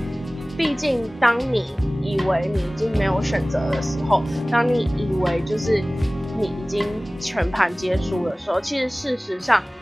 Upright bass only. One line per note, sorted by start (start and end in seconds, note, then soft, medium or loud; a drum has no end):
0.00 1.01 F1 medium
1.41 1.61 C2 medium
1.65 muted upright bass stroke soft
1.79 2.32 C2 medium
2.94 4.30 C2 loud
4.73 muted upright bass stroke soft
4.86 5.40 C2 medium
5.64 7.16 F1 medium
7.80 muted upright bass stroke soft
7.94 8.31 G1 medium